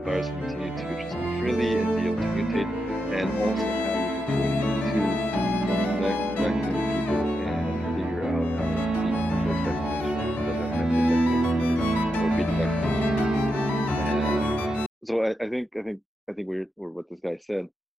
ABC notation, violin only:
X:1
M:3/4
L:1/16
Q:1/4=170
K:Dm
V:1 name="Violin"
d4 c2 d2 e4 | f4 a8 | c4 A2 B2 c4 | c4 e8 |
[K:A] e4 c2 d2 e4 | g4 e2 f2 g4 | e3 f e4 d2 c2 | B8 z2 c2 |
e2 e2 f2 g2 a2 b2 | a2 g2 f2 c2 d2 f2 | g2 g2 a2 b2 c'2 d'2 | c'2 b2 a2 d2 e2 d2 |
[K:D] e2 e2 f2 g2 a2 b2 | a2 a2 b2 c'2 d'2 e'2 |]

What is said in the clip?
virus will continue to transmit freely and be able to mutate, and also have the opportunity to infect vaccinated people and figure out how to beat those vaccination that, that uh, those vaccinated people or beat the vaccination. And so I, I think I think I think we're or what this guy said,